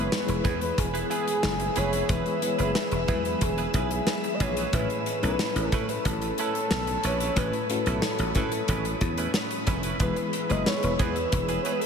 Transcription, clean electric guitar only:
0.12 muted clean electric guitar stroke soft
0.28 muted clean electric guitar stroke soft
0.44 0.60 B3 medium
0.44 0.60 E4 medium
0.44 0.60 G#4 medium
0.44 0.60 B4 medium
0.61 muted clean electric guitar stroke soft
0.77 muted clean electric guitar stroke soft
0.94 1.07 B3 soft
0.94 1.06 E4 medium
0.94 1.06 G#4 medium
0.94 1.06 B4 medium
1.10 1.26 B3 medium
1.10 1.26 E4 medium
1.10 1.26 G#4 medium
1.10 1.26 B4 medium
1.27 muted clean electric guitar stroke soft
1.44 muted clean electric guitar stroke soft
1.60 muted clean electric guitar stroke soft
1.76 1.92 B3 medium
1.76 1.92 E4 medium
1.76 1.92 G#4 medium
1.76 1.91 B4 medium
1.92 2.05 B3 soft
1.92 2.05 E4 soft
1.92 2.05 G#4 soft
1.92 2.05 B4 medium
2.09 2.25 B3 medium
2.09 2.25 E4 medium
2.09 2.25 G#4 medium
2.09 2.25 B4 medium
2.26 muted clean electric guitar stroke soft
2.42 muted clean electric guitar stroke soft
2.58 2.71 B3 soft
2.58 2.71 E4 soft
2.58 2.71 G#4 medium
2.58 2.71 B4 medium
2.75 muted clean electric guitar stroke soft
2.92 muted clean electric guitar stroke soft
3.08 3.24 B3 medium
3.08 3.24 E4 medium
3.08 3.24 G#4 medium
3.08 3.24 B4 medium
3.25 muted clean electric guitar stroke soft
3.42 muted clean electric guitar stroke soft
3.58 3.71 B3 soft
3.58 3.70 E4 medium
3.58 3.70 G#4 medium
3.58 3.70 B4 medium
3.75 3.90 B3 medium
3.75 3.90 E4 medium
3.75 3.90 G#4 medium
3.75 3.90 B4 medium
3.91 muted clean electric guitar stroke soft
4.08 muted clean electric guitar stroke soft
4.24 muted clean electric guitar stroke soft
4.41 4.56 B3 medium
4.41 4.56 E4 medium
4.41 4.56 G#4 medium
4.41 4.56 B4 medium
4.57 4.70 B3 soft
4.57 4.69 E4 soft
4.57 4.69 G#4 medium
4.57 4.69 B4 medium
4.74 4.89 A3 medium
4.74 4.89 C#4 medium
4.74 4.89 E4 medium
4.74 4.89 B4 medium
4.90 muted clean electric guitar stroke soft
5.07 muted clean electric guitar stroke soft
5.23 5.36 A3 soft
5.23 5.35 C#4 soft
5.23 5.35 E4 soft
5.23 5.35 B4 medium
5.40 muted clean electric guitar stroke soft
5.56 muted clean electric guitar stroke soft
5.73 5.88 A3 medium
5.73 5.88 C#4 medium
5.73 5.88 E4 medium
5.73 5.89 B4 medium
5.90 muted clean electric guitar stroke soft
6.06 muted clean electric guitar stroke soft
6.22 muted clean electric guitar stroke soft
6.39 6.54 A3 medium
6.39 6.54 C#4 medium
6.39 6.55 E4 medium
6.39 6.54 B4 medium
6.55 muted clean electric guitar stroke soft
6.72 muted clean electric guitar stroke soft
6.88 muted clean electric guitar stroke soft
7.04 7.20 A3 medium
7.04 7.20 C#4 medium
7.04 7.19 E4 medium
7.04 7.19 B4 medium
7.20 7.33 A3 soft
7.20 7.33 C#4 soft
7.20 7.33 E4 soft
7.20 7.32 B4 medium
7.37 7.53 A3 medium
7.37 7.53 C#4 medium
7.37 7.53 E4 medium
7.37 7.53 B4 medium
7.54 muted clean electric guitar stroke soft
7.71 muted clean electric guitar stroke soft
7.87 7.99 A3 soft
7.87 7.99 C#4 medium
7.87 7.99 E4 medium
7.87 7.99 B4 medium
8.03 muted clean electric guitar stroke soft
8.20 muted clean electric guitar stroke soft
8.36 8.52 A3 medium
8.36 8.52 C#4 medium
8.36 8.52 E4 medium
8.36 8.52 B4 medium
8.53 muted clean electric guitar stroke soft
8.69 8.85 A3 medium
8.69 8.85 C#4 medium
8.69 8.85 E4 medium
8.69 8.84 B4 medium
8.86 muted clean electric guitar stroke soft
9.02 muted clean electric guitar stroke soft
9.18 9.31 A3 soft
9.18 9.31 C#4 medium
9.18 9.31 E4 medium
9.18 9.30 B4 medium
9.35 muted clean electric guitar stroke soft
9.51 muted clean electric guitar stroke soft
9.67 9.83 A3 medium
9.67 9.83 C#4 medium
9.67 9.83 E4 medium
9.67 9.82 B4 medium
9.84 9.97 A3 soft
9.84 9.96 C#4 soft
9.84 9.96 E4 soft
9.84 9.96 B4 soft
10.00 10.16 B3 medium
10.00 10.16 E4 medium
10.00 10.16 G#4 medium
10.00 10.16 B4 medium
10.17 muted clean electric guitar stroke soft
10.34 muted clean electric guitar stroke soft
10.50 10.62 B3 soft
10.50 10.62 E4 soft
10.50 10.62 G#4 medium
10.50 10.62 B4 medium
10.66 muted clean electric guitar stroke soft
10.83 muted clean electric guitar stroke soft
10.99 11.15 B3 medium
10.99 11.15 E4 medium
10.99 11.15 G#4 medium
10.99 11.15 B4 medium
11.16 muted clean electric guitar stroke soft
11.33 muted clean electric guitar stroke soft
11.49 11.62 B3 soft
11.49 11.61 E4 soft
11.49 11.61 G#4 medium
11.49 11.61 B4 medium
11.65 11.81 B3 medium
11.65 11.81 E4 medium
11.65 11.81 G#4 medium
11.65 11.80 B4 medium
11.82 muted clean electric guitar stroke soft

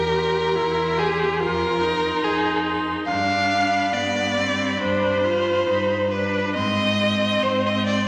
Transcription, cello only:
0.00 0.46 E2 medium
0.57 1.31 E2 medium
1.42 2.14 F2 medium
2.25 2.98 F2 medium
3.09 3.84 G2 medium
3.94 4.71 G2 medium
4.82 5.58 G2 medium
5.68 6.45 G2 medium
6.55 7.33 G#2 medium
7.43 8.07 G#2 medium

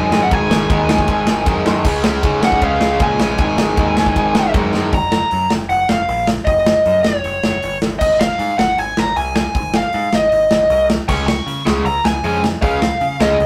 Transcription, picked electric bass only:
0.00 0.11 F#2 medium
0.12 0.31 F#2 loud
0.32 0.69 G#1 medium
0.70 1.07 D#2 loud
1.08 1.27 G#1 medium
1.27 1.46 G#1 medium
1.46 1.65 F#2 medium
1.66 1.84 F#2 loud
1.84 2.22 C#2 loud
2.24 2.61 G#2 medium
2.61 2.80 C#2 medium
2.81 3.00 C#2 loud
3.00 3.19 A#2 loud
3.19 3.38 A#1 medium
3.39 3.76 G#1 loud
3.78 4.15 D#2 medium
4.16 4.35 G#1 medium
4.36 4.54 G#1 medium
4.54 4.73 F#2 loud
4.75 4.92 F#2 medium
4.93 5.21 F#1 medium
5.32 5.46 F#2 medium
5.52 5.66 F#1 medium
5.69 5.84 F#1 loud
5.90 6.04 F#1 medium
6.08 6.37 A#1 medium
6.47 6.75 F#1 medium
6.86 7.00 F#2 medium
7.05 7.19 F#1 medium
7.24 7.38 F#1 medium
7.43 7.58 F#1 medium
7.63 7.77 G1 medium
7.82 7.96 G#1 medium
8.02 8.30 G#1 medium
8.39 8.53 G#2 loud
8.58 8.73 G#1 medium
8.77 8.92 G#1 medium
8.98 9.12 G#1 medium
9.17 9.45 C2 medium
9.55 9.84 G#1 medium
9.94 10.08 G#2 loud
10.13 10.28 G#1 medium
10.32 10.46 G#1 medium
10.51 10.66 G#1 medium
10.70 10.99 C2 medium
11.09 11.38 C#2 medium
11.46 11.61 C#3 loud
11.66 11.81 C#2 medium
11.84 11.99 C#2 medium
12.04 12.19 C#2 medium
12.23 12.53 F2 medium
12.63 12.91 C#2 medium
13.01 13.16 C#3 loud
13.20 13.35 C#2 medium
13.40 13.46 C#2 loud

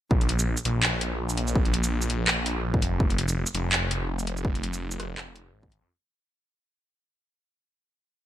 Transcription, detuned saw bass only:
0.11 0.56 A#1 loud
0.65 2.09 A#1 loud
2.10 2.81 A#1 medium
2.82 3.45 F1 loud
3.54 4.98 F1 loud
4.99 5.52 F1 loud
5.53 5.80 G#1 medium
5.81 5.89 F2 medium

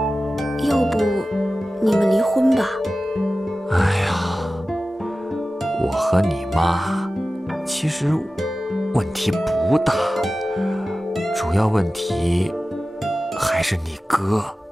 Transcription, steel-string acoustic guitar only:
0.38 0.68 G5 medium
0.70 0.99 F5 medium
0.99 1.94 C5 medium
1.92 2.55 E5 medium
2.52 2.81 D5 medium
2.84 3.73 C5 medium
3.78 4.43 C5 medium
5.61 5.92 F5 medium
5.92 6.21 E5 medium
6.23 6.52 D5 medium
6.52 8.03 G5 medium
8.38 9.27 C5 medium
9.33 9.95 E5 medium
9.93 10.17 D5 medium
10.16 10.23 F5 medium
10.23 11.12 G5 medium
11.16 11.81 F5 medium
13.02 13.31 F5 medium
13.32 13.62 E5 medium

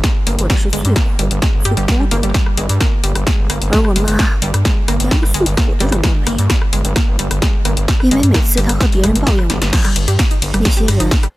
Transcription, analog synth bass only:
0.27 0.36 G1 loud
0.39 0.48 G1 medium
0.73 0.82 G1 medium
0.85 0.94 G2 medium
1.19 1.29 G1 medium
1.31 1.40 G1 medium
1.54 1.63 G1 medium
1.65 1.75 G2 medium
1.77 1.86 G1 medium
2.11 2.21 G1 loud
2.23 2.32 G1 medium
2.57 2.67 G1 medium
2.69 2.78 G2 medium
3.04 3.13 G1 medium
3.16 3.25 G1 medium
3.39 3.48 G1 medium
3.50 3.59 G1 medium
3.62 3.71 G1 medium
3.96 4.05 G1 medium
4.08 4.17 G1 medium
4.42 4.52 G1 medium
4.54 4.63 G2 medium
4.88 4.98 G1 medium
5.00 5.09 G1 medium
5.23 5.32 G1 medium
5.34 5.44 G1 medium
5.46 5.55 G1 medium
5.81 5.90 G1 medium
5.92 6.01 G1 medium
6.27 6.36 G1 medium
6.38 6.48 G2 medium
6.73 6.82 G1 medium
6.85 6.94 G1 medium
7.08 7.17 G1 medium
7.19 7.28 G1 medium
7.31 7.40 G1 medium
7.65 7.75 G1 medium
7.77 7.86 G1 medium
8.11 8.21 G1 medium
8.23 8.32 G2 medium
8.57 8.67 G1 loud
8.69 8.78 G1 medium
8.92 9.01 G1 medium
9.04 9.13 F1 medium
9.15 9.24 G1 medium
9.50 9.59 G1 medium
9.62 9.71 G1 medium
9.96 10.05 G1 medium
10.08 10.17 G2 medium
10.42 10.52 G1 loud
10.54 10.63 G1 medium
10.77 10.86 G1 medium
10.88 10.98 G2 medium
11.00 11.09 G1 medium

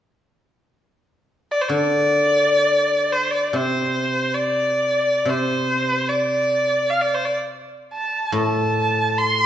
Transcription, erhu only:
1.51 1.63 D5 medium
1.62 1.71 C5 medium
1.69 3.14 D5 medium
3.13 3.32 C5 medium
3.31 3.47 D5 medium
3.47 3.58 D5 soft
3.56 4.36 C5 medium
4.34 5.31 D5 medium
5.29 6.11 C5 medium
6.09 6.91 D5 medium
6.90 7.03 F5 medium
7.01 7.16 D5 medium
7.14 7.27 C5 medium
7.25 7.36 D5 medium
7.94 8.36 A5 medium
8.39 9.19 A5 medium
9.18 9.46 C6 medium

